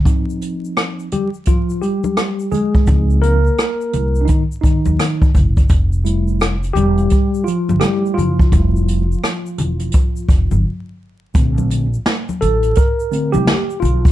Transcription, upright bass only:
X:1
M:4/4
L:1/16
Q:"Swing 16ths" 1/4=85
K:Bb
V:1 name="Upright bass" clef=bass
z16 | _D,,4 z2 C,,2 z3 E,, z2 _G,,,2 | F,,,6 =E,,,2 z3 G,,, z2 _G,,,2 | F,,,4 z2 =E,,,2 z2 F,,, G,,, z4 |
B,,,4 z2 A,,,2 z3 C,, z2 _C,,2 |]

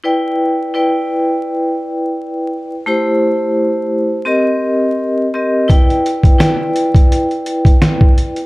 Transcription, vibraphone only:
X:1
M:4/4
L:1/16
Q:"Swing 16ths" 1/4=85
K:Em
V:1 name="Vibraphone"
[EBdg]4 [EBdg]8- [EBdg]3 z | [A,EGc]8 [CG_B_e]6 [CGBe]2 | [EBdg]4 [EBdg]8- [EBdg]3 z |]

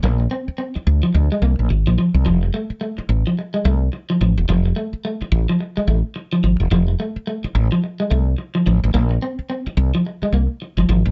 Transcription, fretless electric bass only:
X:1
M:4/4
L:1/16
Q:"Swing 16ths" 1/4=108
K:Bb
V:1 name="Fretless electric bass" clef=bass
B,,,2 z4 D,, z D,, z C,, B,,, _A,,, B,,, z C,, | F,,,2 z4 A,,, z3 C,,2 z2 A,,, =E,,, | F,,,2 z4 A,,, z3 A,,, z3 _A,,, =E,,, | F,,,2 z4 A,,, z3 C,,2 z2 A,,, A,,, |
B,,,2 z4 C,, z3 C,, z2 G,,, _A,,, =A,,, |]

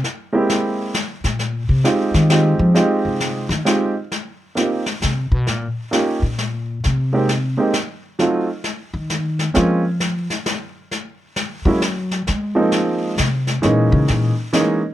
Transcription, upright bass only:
X:1
M:3/4
L:1/8
Q:"Swing" 1/4=132
K:Fm
V:1 name="Upright bass" clef=bass
z4 z B,,- | B,, C, z E,2 F, | z C,2 E, z2 | z4 C, =B,, |
B,, z2 B,,3 | C,3 z3 | z3 E,3 | F,3 z3 |
z3 _G,3 | A,3 z C,2 | B,, D, B,, z3 |]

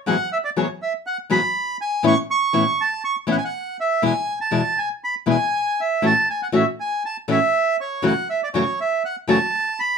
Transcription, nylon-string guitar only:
X:1
M:4/4
L:1/8
Q:1/4=121
K:A
V:1 name="Nylon-string guitar" clef=bass
[G,,E,F,B,FG] z [G,,E,F,B,FG] z2 [G,,E,F,B,FG] z2 | [A,,E,B,CE] z [A,,E,B,CE] z2 [A,,E,B,CE] z2 | [E,,B,,E,G,B,E] z [E,,B,,E,G,B,E] z2 [E,,B,,E,G,B,E] z2 | [A,,E,A,CF] z [A,,E,A,CF] z2 [A,,E,A,CF] z2 |
[F,,C,E,A,CF] z [F,,C,E,A,CF] z2 [F,,C,E,A,CF] z2 |]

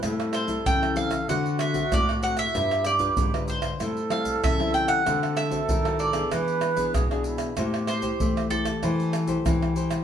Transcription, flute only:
X:1
M:4/4
L:1/8
Q:1/4=96
K:Am
V:1 name="Flute"
A4 ^F4 | G3 z A4 | A4 B2 ^G E | G4- G z g2 |]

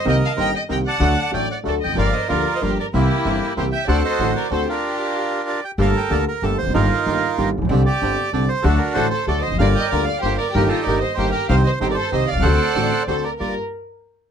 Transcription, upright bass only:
X:1
M:3/4
L:1/16
Q:1/4=189
K:Gm
V:1 name="Upright bass" clef=bass
C,,3/2 z2 z/2 G,,,3/2 z2 z/2 C,,3/2 z2 z/2 | D,,3/2 z2 z/2 A,,,3/2 z2 z/2 D,,3/2 z =E,,,/2 F,,,/2 ^F,,,/2 | G,,,3/2 z2 z/2 D,,3/2 z2 z/2 G,,,3/2 z2 z/2 | C,,3/2 z2 z/2 G,,,3/2 z2 z/2 C,,3/2 z2 z/2 |
D,,3/2 z2 z/2 A,,,3/2 z2 z/2 D,,3/2 z2 z/2 | z12 | G,,,3/2 z2 z/2 D,,3/2 z2 z/2 G,,,3/2 z =E,,,/2 F,,,/2 ^F,,,/2 | G,,,3/2 z2 z/2 G,,,3/2 z2 z/2 G,,,3/2 z A,,,/2 B,,,/2 =B,,,/2 |
C,,3/2 z2 z/2 G,,,3/2 z2 z/2 C,,3/2 z2 z/2 | D,,3/2 z2 z/2 A,,,3/2 z2 z/2 D,,3/2 z =E,,,/2 F,,,/2 ^F,,,/2 | G,,,3/2 z2 z/2 D,,3/2 z2 z/2 G,,,3/2 z2 z/2 | G,,,3/2 z2 z/2 G,,,3/2 z2 z/2 G,,,3/2 z2 z/2 |
C,,3/2 z2 z/2 G,,,3/2 z2 z/2 C,,3/2 z =B,,,/2 C,,/2 ^C,,/2 | D,,3/2 z2 z/2 A,,,3/2 z2 z/2 D,,3/2 z2 z/2 | G,,,2 z8 z2 |]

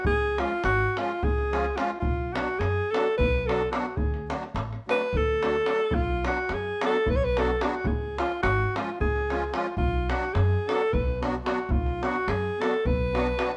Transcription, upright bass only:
X:1
M:7/8
L:1/8
Q:1/4=108
K:none
V:1 name="Upright bass" clef=bass
^C,,2 ^G,,, z C,,3 | B,,,2 ^F,, z B,,,3 | D,,2 A,,, z D,,3 | B,,,2 ^F,, z B,,,3 |
^C,,2 ^G,,, z C,,3 | B,,,2 ^F,, z B,,,3 | B,,,2 ^F,, z B,,,3 |]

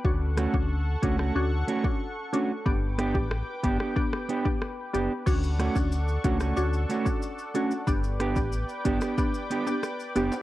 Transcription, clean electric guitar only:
X:1
M:4/4
L:1/16
Q:1/4=92
K:D
V:1 name="Clean electric guitar"
z2 [A,CF] z3 [A,CF] [A,CF] z2 [A,CF] z3 [A,CF] z | z2 [B,DG] z3 [B,DG] [B,DG] z2 [B,DG] z3 [B,DG] z | z2 [A,CF] z3 [A,CF] [A,CF] z2 [A,CF] z3 [A,CF] z | z2 [B,DG] z3 [B,DG] [B,DG] z2 [B,DG] z3 [B,DG] z |]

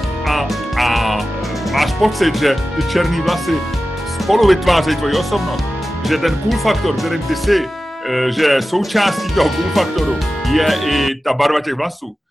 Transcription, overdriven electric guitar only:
X:1
M:4/4
L:1/8
Q:1/4=130
K:C#dor
V:1 name="Overdriven electric guitar" clef=bass
[E,G,B,D] [G,B,D] [E,G,B,D] [G,B,D] [E,G,B,D] [G,B,D] [E,G,B,D] [G,B,D] | [F,,C,E,A,C] [E,A,C] [F,,C,E,A,C] [E,A,C] [C,E,A,C] [E,A,C] [F,,C,E,A,C] [E,A,C] | [F,,C,E,A,C] [E,A,C] [F,,C,E,A,C] [E,A,C] [C,E,A,C] [E,A,C] [F,,C,E,A,C] [E,A,C] | [C,E,G,C] [E,G,C] [C,E,G,C] [E,G,C] [C,E,G,C] [E,G,C] [C,E,G,C] [E,G,C] |
z8 | [D,F,A,D] [F,A,D] [D,F,A,D] [F,A,D] [D,F,A,D] [F,A,D] [D,F,A,D] [F,A,D] |]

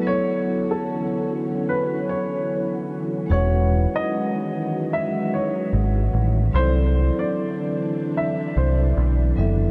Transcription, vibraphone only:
X:1
M:4/4
L:1/8
Q:"Swing 16ths" 1/4=74
K:E
V:1 name="Vibraphone"
[F,B,EAc]8 | [G,CFBf]8 | [F,=CEA=d]6- [F,CEAd] [F,B,EAe] |]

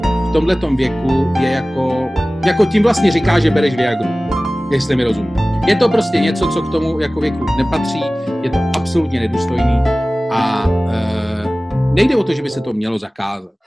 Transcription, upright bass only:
X:1
M:4/4
L:1/8
Q:1/4=113
K:F
V:1 name="Upright bass" clef=bass
B,,,4 F,, z3 | E,,4 A,,, z3 | D,,4 A,,, z3 | _E,,4 B,,, z3 |
F,,4 C,, z3 | F,,4 C,, z3 |]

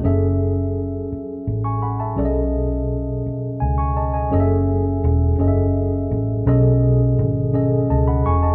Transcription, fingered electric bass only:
X:1
M:6/8
L:1/8
Q:3/8=56
K:F#dor
V:1 name="Fingered electric bass" clef=bass
F,,,3 z A,,,2 | B,,,3 z C,,2 | F,,,2 E,,, F,,,2 A,,, | B,,,2 G,,,2 C,, E,,, |]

